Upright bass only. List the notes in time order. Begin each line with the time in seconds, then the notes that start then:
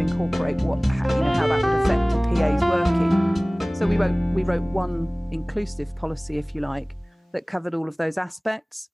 Already playing: F1
0.59 C2
0.84 C2
1.34 A1
1.85 A#1
2.60 F2
2.84 F2
3.35 F2
3.85 F1